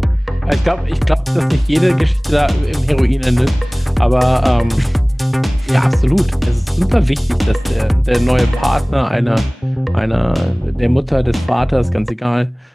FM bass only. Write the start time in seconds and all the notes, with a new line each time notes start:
0.03 F2
0.17 F1
0.28 F1
0.42 F1
0.52 F2
0.77 F1
0.91 F1
1.02 C2
1.16 C3
1.27 C3
1.40 C3
1.51 C2
1.76 C3
1.89 C3
2.00 F2
2.14 F1
2.25 F1
2.39 F1
2.49 F2
2.74 F1
2.88 F1
2.98 E2
3.12 E1
3.23 E1
3.37 E1
3.72 F1
3.86 F1
3.97 F2
4.10 F1
4.21 F1
4.35 F1
4.46 F2
4.70 F1
4.84 F1
4.95 C2
5.09 C3
5.20 C3
5.33 C3
5.44 C2
5.69 C3
5.83 C3
5.93 F2
6.07 F1
6.18 F1
6.32 F1
6.42 F2
6.67 F1
6.81 F1
6.92 E2
7.06 E1
7.16 E1
7.30 E1
7.41 E2
7.65 F1
7.79 F1
7.90 F2
8.04 F1
8.14 F1
8.28 F1
8.39 F2
8.64 F1
8.78 F1
8.89 C2
9.13 C3
9.27 C3
9.38 C2
9.62 C3
9.76 C3
9.87 F2
10.01 F1
10.11 F1
10.26 F1
10.36 F2
10.61 F1
10.75 F1
10.86 E2
10.99 E1
11.10 E1
11.24 E1
11.34 E2
11.59 F1
11.73 F1
11.83 F2
11.97 F1